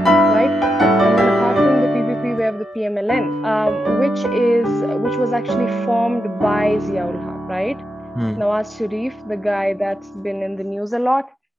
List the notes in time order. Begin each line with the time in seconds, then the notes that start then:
0.05 G2 G3 B3 E4 E5 B5
0.62 B4 G5
0.80 A2 G3 A3 C#4 A4 F#5
1.00 F#4 D5
1.18 G4 E5
1.56 D3 A3 D4 F#4 D5
3.09 D3 B4
3.67 C#5
3.85 G3 B3 D4 D5
4.24 B4
4.64 D3 G4
5.05 B4
5.48 G3 A3 E4 C#5
6.40 D2 A2 F#3 A3 D4 F#4 F#5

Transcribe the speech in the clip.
right? And then apart from the PPP, we have the PMLN, um, which is which was actually formed by Ziaul Haq, right? Hmm. Nawaz Sharif, the guy that's been in the news a lot,